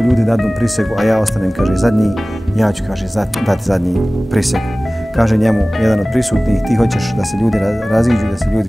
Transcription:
Already playing: E2 B3 C#4 E4 G4 E5
0.10 A2
0.26 muted upright bass stroke
0.39 G1 D#5
0.79 C#5
0.85 A2
0.98 E3 A3 C#4 G4 C#5
1.29 A1
1.45 muted upright bass stroke
1.57 A1 B3 C#4 E4 G4 E5
2.04 E2
2.17 E3 A3 C#4 G4
2.47 A2
2.63 muted upright bass stroke
2.77 G1
3.22 A2
3.36 E3 A3 C#4 G4
3.66 A1
3.82 muted upright bass stroke
3.94 E1 B3 D4 F#4 G#4
4.42 B1
4.54 B3 D4 G#4 G5
4.85 E2 E5
5.01 muted upright bass stroke
5.15 D2 C5
5.46 D5
5.60 E2
5.73 B3 D4 G#4 D#5
6.03 E1 E5
6.19 muted upright bass stroke
6.32 E1 F#3 B3 D4 G#4 E5
6.65 G5
6.78 B1
6.92 B3 D4 G#4
7.22 E2 G#5
7.38 muted upright bass stroke
7.52 D2 E5
7.82 D5
7.97 E2
8.10 B3 D4 G#4
8.41 E1 E5
8.57 muted upright bass stroke

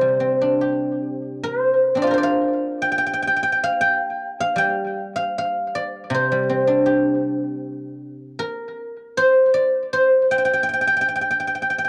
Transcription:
Already playing: C3 D3 C5 D5
0.01 G3
0.20 C4
0.42 D4
0.61 G4
1.43 C5
1.95 C4 D4
2.02 F4 D5
2.07 G4 A#4
2.14 C5
2.18 D5
2.23 F5
2.82 G5
2.92 G5
2.98 G5
3.06 G5
3.13 G5
3.22 G5
3.27 G5
3.36 G5
3.43 G5
3.52 G5
3.64 F5
3.81 G5
4.40 F5
4.56 G3 G5
5.16 F5
5.38 F5
5.75 D5
6.10 C3
6.14 C5
6.32 G3
6.50 C4
6.67 D4
6.86 G4
8.39 A#4
9.17 C5
9.54 D5
9.93 C5
10.31 G5
10.38 G5
10.45 G5
10.53 G5
10.63 G5
10.69 G5
10.73 G5
10.81 G5
10.87 G5
10.97 G5
11.01 G5
11.08 G5
11.16 G5
11.21 G5
11.31 G5
11.40 G5
11.47 G5
11.55 G5
11.62 G5
11.70 G5
11.78 G5
11.85 G5

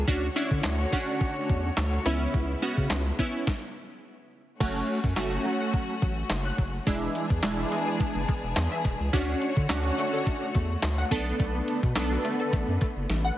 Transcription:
0.08 D2 D3 A3 C#4 D4 F#4 C#5, kick
0.36 C#4 D4 E4
0.51 D3, kick
0.63 D2, snare, clap
0.92 C#4 D4 F#4, kick
1.21 kick
1.50 E2, kick
1.77 D2, snare, clap
2.06 C#2 C#3 G#3 B3 C#4 E4
2.34 C#2, kick
2.62 B3 C#4 F#4
2.77 C#3, kick
2.90 C#2, snare, clap
3.19 B3 C#4 E4, kick
3.47 kick, snare
4.60 F#1 F#3 A3 C#4 F#4, kick, crash
4.76 A3
5.04 F#2, kick
5.16 F#1 F#3 A3 C#4 F#4, snare, clap
5.32 F#4
5.45 F#3
5.60 F#5
5.74 F#3, kick
6.02 A1 F#3, kick
6.30 F#1, snare, clap
6.45 F#6
6.58 F#1 F#3, kick
6.87 E1 E3 G#3 B3 D4 E4 G#4, kick, closed hi-hat
7.02 B3
7.15 closed hi-hat
7.30 E2, kick
7.43 E1 G#3 D4 E4, snare, clap, closed hi-hat
7.58 E4
7.72 G#3, closed hi-hat
7.87 G#4
8.00 G#3, kick, closed hi-hat
8.15 F#1
8.28 G#3, kick, closed hi-hat
8.43 E1
8.56 E2, snare, clap, closed hi-hat
8.72 E5
8.85 E1 G#3, kick, closed hi-hat
9.00 C#2
9.13 D2 D3 A3 C#4 D4 F#4 C#5, kick, closed hi-hat
9.28 C#4
9.42 closed hi-hat
9.57 D3, kick
9.69 D2 A3 C#4 D4 F#4, snare, clap, closed hi-hat
9.85 F#4
9.98 A3, closed hi-hat
10.13 A4
10.27 A3, kick, closed hi-hat
10.55 E2 A3, kick, closed hi-hat
10.82 D2, snare, clap, closed hi-hat
10.98 F#5
11.11 B1 D3 A3 B3 D4 A4, kick, closed hi-hat
11.40 B1 A3, kick, closed hi-hat
11.55 B3
11.68 closed hi-hat
11.83 B2, kick
11.96 B1 A3 B3 D4 A4, snare, clap, closed hi-hat
12.11 F#4
12.25 A3, closed hi-hat
12.40 A4
12.53 A1 A3, kick, closed hi-hat
12.68 F#2
12.81 A3, kick, closed hi-hat
12.96 F#1
13.10 A1, snare, closed hi-hat
13.25 F#5

